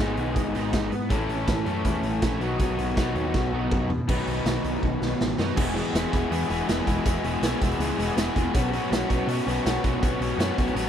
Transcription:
Already playing: G#2
0.00 G#1 D#3 G#3 B3 D#4 G#4
0.17 B1, closed hi-hat
0.36 G#1, kick, closed hi-hat
0.54 G#1 G#2 D#3 G#3 B3 D#4, closed hi-hat
0.73 G#1, kick, snare, closed hi-hat
0.92 G#2, closed hi-hat
1.09 A1 A2 E3 A3 C#4 E4 A4, kick, closed hi-hat
1.29 A1, closed hi-hat
1.47 A1, kick, snare, closed hi-hat
1.65 F#2 A2 E3 A3 C#4 E4 A4, closed hi-hat
1.85 E2, kick, closed hi-hat
2.03 A1, closed hi-hat
2.22 A#1 A2 E3 A3 C#4 E4, kick, snare, closed hi-hat
2.39 B1 B2 D#3 F#3 B3 D#4 F#4, closed hi-hat
2.59 B1, kick, closed hi-hat
2.79 B1, closed hi-hat
2.95 B1 B2 D#3 F#3 B3 D#4 F#4, kick, snare, closed hi-hat
3.15 D#2, closed hi-hat
3.34 B1, kick, snare
3.52 B1 D#3 F#3 B3 D#4
3.56 B2
3.71 B1, kick, mid tom
3.90 B2, floor tom
4.08 B1 B2 D#3 F#3 B3 D#4 B4, kick, crash
4.27 B1, closed hi-hat
4.44 B1, snare, closed hi-hat
4.64 B1, closed hi-hat
4.83 B1, kick
5.01 B1, snare
5.21 A1, snare
5.38 F#2 B2 F#3 B3 D#4, snare
5.56 E1 E2 B2 E3 G#3 B3 E4 G#4 F#5 E6, kick, crash
5.74 E2 B2 E3 G#3 B3 E4 G#4, closed hi-hat
5.93 E1 E2 B2 E3 G#3 B3 E4 G#4, snare, closed hi-hat
6.12 E1 E2 B2 E3 G#3 B3 E4 G#4, kick, closed hi-hat
6.31 E2 B2 E3 G#3 B3 E4 G#4, closed hi-hat
6.41 closed hi-hat
6.49 E1 E2 B2 E3 G#3 B3 E4 G#4, closed hi-hat
6.67 E1 E2 B2 E3 G#3 B3 E4 G#4, snare, closed hi-hat
6.85 E1 E2 B2 E3 G#3 B3 E4 G#4, kick, closed hi-hat
7.05 E1 E2 B2 E3 G#3 B3 E4 G#4, kick, closed hi-hat
7.23 E1 E2 B2 E3 G#3 B3 E4 G#4, closed hi-hat
7.42 B1 E2 B2 E3 G#3 B3 E4 G#4, snare, closed hi-hat
7.61 E1 E2 B2 E3 G#3 B3 E4 G#4, kick, closed hi-hat
7.71 closed hi-hat
7.79 C#2 E2 B2 E3 G#3 B3 E4 G#4, closed hi-hat
7.98 E1 E2 B2 E3 G#3 B3 E4 G#4, closed hi-hat
8.16 E1 E2 B2 E3 G#3 B3 E4 G#4, snare, closed hi-hat
8.34 E1 E2 B2 E3 G#3 B3 E4 G#4, kick, closed hi-hat
8.53 B1 B2 F#3 B3 C#4 F#4 B4 C#6, kick, closed hi-hat
8.72 B2 F#3 B3 C#4 F#4, closed hi-hat
8.91 B1 B2 F#3 B3 C#4 F#4, snare, closed hi-hat
9.09 B1 B2 F#3 B3 C#4 F#4, kick, closed hi-hat
9.27 B2 F#3 B3 C#4 F#4, closed hi-hat
9.38 closed hi-hat
9.47 B1 B2 F#3 B3 C#4 F#4, closed hi-hat
9.65 B1 B2 F#3 B3 C#4 F#4, snare, closed hi-hat
9.84 B1 B2 F#3 B3 C#4 F#4, kick, closed hi-hat
10.02 B1 B2 F#3 B3 C#4 F#4, kick, closed hi-hat
10.20 B1 B2 F#3 B3 C#4 F#4, closed hi-hat
10.38 F#2 B2 F#3 B3 C#4 F#4, snare, closed hi-hat
10.58 B1 B2 F#3 B3 C#4 F#4, kick, closed hi-hat
10.67 closed hi-hat
10.75 A1 B2 F#3 B3 C#4 F#4, closed hi-hat

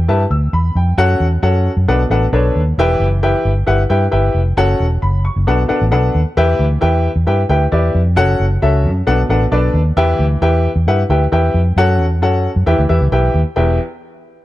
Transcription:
0.08 G2 E4 G4 B4 A5
0.30 D2 E6
0.53 E2 B5
0.75 F2 G5
0.98 F#2 C#4 F#4 A4 F#5
1.20 E2
1.43 F#2 C#4 F#4 A4 F#5
1.77 F#2
1.88 B1 B2 D4 A4 B4 F#5
2.10 A1 D4 A4 B4 F#5
2.33 B1 D4 A4 B4 C#5
2.56 D#2
2.78 E1 E3 E4 G4 B4 G5
3.00 F#1
3.23 E4 G4 B4 G5
3.45 G1
3.66 G1 E4 G4 B4 F#5
3.90 G2 E4 G4 B4 G5
4.11 G1 E4 G4 B4 G5
4.34 F1
4.57 F#1 C#4 F#4 A4 F#5
4.80 E1
5.02 F#1 B5
5.25 C#6
5.36 F#1
5.47 B1 B2 D4 A4 B4 F#5
5.68 D4 A4 B4 F#5, muted fingered electric bass stroke
5.82 A1
5.91 B1 D4 A4 B4 F#5
6.15 D#2
6.37 E2 E3 E4 G4 B4 G5
6.59 D2
6.81 E2 E4 G4 B4 G5
7.16 E2
7.27 G2 E4 G4 B4 G5
7.49 D2 E4 G4 B4 G5
7.72 E2 E4 G4 B4 D5
7.95 F2
8.16 F#1 C#4 F#4 A4 F#5
8.40 F#1
8.62 C#2 C#4 F#4 A4 E5
8.84 F#2
9.07 B1 B2 D4 A4 B4 F#5
9.29 A1 D4 A4 B4 F#5
9.52 B1 D4 A4 B4 D5
9.74 D#2
9.97 E2 E3 E4 G4 B4 G5
10.19 D2
10.42 E2 E4 G4 B4 G5
10.76 E2
10.87 G2 E4 G4 B4 F#5
11.09 D2 E4 G4 B4 G5
11.32 E2 E4 G4 B4 G5
11.54 F2
11.76 F#2 C#4 F#4 A4 F#5
12.00 E2
12.22 F#2 C#4 F#4 A4 F#5
12.56 F#2
12.66 E2 E3 E4 G4 B4 G5
12.79 D2
12.89 E2 E4 G4 B4 E5
13.01 C#2
13.12 B1 E4 G4 B4 G5
13.34 D#2
13.56 E1 E2 E4 G4 B4 G5

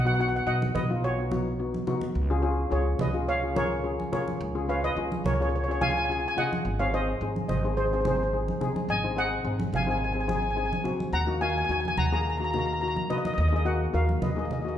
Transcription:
Already playing: B1
0.05 B3 D#4 F#4 F#5
0.14 F#5
0.19 B3 D#4 F#4 F#5
0.29 F#5
0.36 F#5
0.46 B1 B3 D#4 F#4 D#5 F#5
0.62 high conga
0.75 B1 B4 D#5, high conga, low conga
0.90 B3 D#4 F4
1.04 F#4 C#5
1.18 B3 D#4 F#4
1.31 B3 D#4 F#4, high conga, low conga
1.59 B3 D#4 F#4
1.74 high conga
1.87 B3 D#4 F#4, low conga
2.01 high conga
2.15 C#2
2.30 C#4 F4 G#4
2.42 C#4 F4 G#4
2.70 C#2 C#4 F4 G#4 C#5
2.99 C#2 B4 D#5, high conga, low conga
3.13 C#4 F4 G#4
3.28 C#5 F5
3.42 C#4 F4 G#4
3.55 C#4 F4 G#4 A#4 C#5, high conga, low conga
3.84 C#4 F4 G#4
4.00 high conga
4.12 C#4 F4 G#4 A#4 C#5, low conga
4.28 high conga
4.41 C#2
4.55 C#4 F4 G#4
4.69 C#4 F4 B4 C#5 F5
4.84 B4 D#5
4.97 C#2 C#4 F4 G#4
5.12 high conga
5.24 C#2 A#4 C#5, high conga, low conga
5.34 C#5
5.40 C#4 F4 G#4 C#5
5.49 C#5
5.56 C#5
5.64 C#5
5.68 C#4 F4 G#4 C#5
5.81 C#4 F4 G#4 F5 G#5, high conga, low conga
5.90 G#5
5.97 G#5
6.05 G#5
6.09 C#4 F4 G#4 G#5
6.20 G#5
6.28 G#5
6.37 C#4 F4 G#4 D#5 F#5, low conga
6.53 high conga
6.65 G#1
6.79 C4 D#4 G#4 C#5 F5
6.94 C4 D#4 G#4 C5 D#5
7.21 G#1 C4 D#4 G#4
7.36 high conga
7.49 G#1 C5 D#5, high conga, low conga
7.64 C4 D#4 G#4
7.77 G#4 C5
7.86 C5
7.93 C4 D#4 G#4 C5
8.01 C5
8.05 C4 D#4 G#4 C5, high conga, low conga
8.16 C5
8.23 C5
8.33 C4 D#4 G#4
8.48 high conga
8.61 C4 D#4 G#4, low conga
8.76 high conga
8.89 G#1 D#5 G#5
9.04 C4 D#4 G#4
9.16 C4 D#4 G#4 D#5 F#5
9.44 G#1 C4 D#4 G#4
9.60 high conga
9.72 G#1 F5 G#5, high conga, low conga
9.83 C4 D#4 G#4 G#5
9.91 G#5
9.98 G#5
10.04 G#5
10.13 C4 D#4 G#4 G#5
10.20 G#5
10.27 C4 D#4 G#4 G#5, high conga, low conga
10.36 G#5
10.42 G#5
10.51 G#5
10.56 C4 D#4 G#4 G#5
10.66 G#5
10.72 G#5, high conga
10.84 C4 D#4 F#4, low conga
11.00 high conga
11.13 D#2 F#5 A#5
11.27 A#3 D#4 F#4
11.41 A#3 D#4 F#4 F5 G#5
11.50 G#5
11.57 G#5
11.65 G#5
11.69 D#2 A#3 D#4 F#4 G#5
11.80 G#5
11.85 G#5, high conga
11.97 D#2 F#5 A#5, high conga, low conga
12.06 A#5
12.12 A#3 D#4 G#4 A#5
12.21 A#5
12.30 A#5
12.38 A#3 D#4 F#4 A#5
12.44 A#5
12.51 A#3 D#4 F#4 A#5, low conga
12.59 A#5
12.66 A#5
12.73 A#5
12.81 A#3 D#4 F#4 A#5
12.88 A#5
12.96 A#5, high conga
13.10 A#3 D#4 F#4 B4 D#5, low conga
13.18 D#5
13.25 D#5, high conga
13.34 D#5
13.38 D#2 D#5
13.48 A#3 D#5
13.52 D#4 G#4 D#5
13.65 A#3 D#4 F#4 D#5 F#5
13.93 D#2 A#3 D#4 F#4 A#4 F5
14.09 high conga
14.22 D#2 B4 D#5, high conga, low conga
14.31 D#5
14.36 A#3 D#4 G#4 D#5
14.45 D#5
14.51 D#5, low conga
14.62 A#3 D#4 F#4 D#5
14.68 D#5

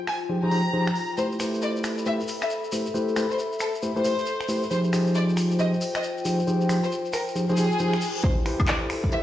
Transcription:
Already playing: F4 C5 G5
0.07 G#5, finger snap, open hi-hat
0.29 F3 D#4 G4 G#4 C5
0.43 F3 D#4 G4 G#4 C5 A#5
0.51 F3 D#4 G4 G#4 C5, open hi-hat
0.74 F3 D#4 G4 G#4 C5
0.87 finger snap
0.95 open hi-hat
1.18 A3 E4 G4 A4 B4 C5, shekere
1.32 E5 B5, shekere
1.40 A3 E4 G4 B4 C5, finger snap, open hi-hat, shekere
1.54 shekere
1.62 D5, shekere
1.76 shekere
1.84 finger snap, open hi-hat, shekere
1.98 shekere
2.06 A3 E4 G4 B4 C5 E5, shekere
2.21 shekere
2.28 open hi-hat, shekere
2.42 E5, finger snap, shekere
2.50 shekere
2.64 shekere
2.72 A3 E4 G4 B4 C5, open hi-hat, shekere
2.86 shekere
2.94 A3 E4 G4 B4 C5, shekere
3.08 shekere
3.16 A3 E4 G4 B4 C5, finger snap, open hi-hat, shekere
3.30 C5, shekere
3.39 shekere
3.52 shekere
3.60 A4, finger snap, open hi-hat, shekere
3.75 shekere
3.82 A3 E4 G4 B4 C5, shekere
3.96 A3 E4 G4 B4 C5, shekere
4.05 A3 E4 G4 B4 C5, open hi-hat, shekere
4.19 shekere
4.26 shekere
4.41 finger snap, shekere
4.49 A3 E4 G4 B4 C5, open hi-hat, shekere
4.63 shekere
4.71 F3 D#4 F4 G4 G#4 C5, shekere
4.78 C5
4.84 shekere
4.93 F3 D#4 G4 G#4 C5, finger snap, open hi-hat, shekere
5.07 shekere
5.14 D5 G5, shekere
5.29 shekere
5.37 finger snap, open hi-hat, shekere
5.51 shekere
5.59 F3 D#4 G4 G#4 C5 D#5, shekere
5.74 shekere
5.81 open hi-hat, shekere
5.95 D#5, finger snap, shekere
6.04 shekere
6.18 shekere
6.25 F3 D#4 G4 G#4 C5, open hi-hat, shekere
6.39 shekere
6.47 F3 D#4 G4 G#4 C5, shekere
6.61 shekere
6.69 F3 D#4 G4 G#4 C5, finger snap, open hi-hat, shekere
6.83 C5, shekere
6.92 shekere
7.05 shekere
7.13 A#4, finger snap, open hi-hat, shekere
7.28 shekere
7.35 F3 D#4 G4 G#4 C5, reverse cymbal, shekere
7.49 F3 D#4 G4 G#4 C5, shekere
7.57 F3 D#4 G4 G#4 C5, open hi-hat, shekere
7.72 shekere
7.79 F3 D#4 G4 G#4 C5, shekere
7.93 finger snap, shekere
8.01 open hi-hat, shekere
8.16 shekere
8.24 E4 G4 A4 B4 C5, kick, closed hi-hat, riser
8.31 E5
8.46 E4 G4 B4 C5, finger snap, open hi-hat
8.59 B5, kick, closed hi-hat, high woodblock
8.68 D5, clap, closed hi-hat
8.90 finger snap, open hi-hat
9.04 kick
9.12 E4 G4 B4 C5 E5, closed hi-hat

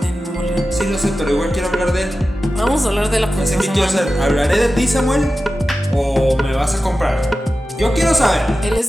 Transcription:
Already playing: G3 C4 E4 F4
0.02 kick, shaker
0.25 shaker
0.34 D1 D4 C5
0.57 C5, low bongo, shaker
0.71 A1, shaker
0.80 D1, cross-stick
0.94 shaker
1.04 low bongo
1.18 shaker
1.27 C5, cross-stick
1.51 kick
1.65 shaker
1.74 cross-stick
1.88 kick, shaker
2.11 shaker
2.20 G1 D3 B3, kick
2.43 low bongo, shaker
2.58 shaker
2.67 cross-stick
2.81 shaker
3.04 shaker
3.38 B4
3.51 shaker
3.60 cross-stick
3.74 kick, shaker
3.97 shaker
4.07 G1 B4
4.30 low bongo, shaker
4.44 D2, shaker
4.53 G1, cross-stick
4.67 shaker
4.77 low bongo
4.90 A4, shaker
4.99 cross-stick
5.23 D5, kick
5.37 D1, shaker
5.46 cross-stick
5.60 G2, kick, shaker
5.69 clap
5.84 shaker
5.93 A1 B2 C3 A3 G4 G5, kick
6.16 low bongo, shaker
6.30 shaker
6.39 cross-stick
6.53 shaker
6.77 shaker
7.09 C5
7.23 shaker
7.32 cross-stick
7.46 kick, shaker
7.69 shaker
7.79 A1 C5
8.02 C5, low bongo, shaker
8.16 E1, shaker
8.25 A1, cross-stick
8.39 shaker
8.48 low bongo
8.62 shaker
8.72 C5, cross-stick

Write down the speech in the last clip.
de Nuevo León. Sí, lo sé, pero igual quiero hablar de él. Vamos a hablar de la Así próxima que quiero saber, ¿hablaré de ti, Samuel? ¿O me vas a comprar? Yo quiero saber. Él es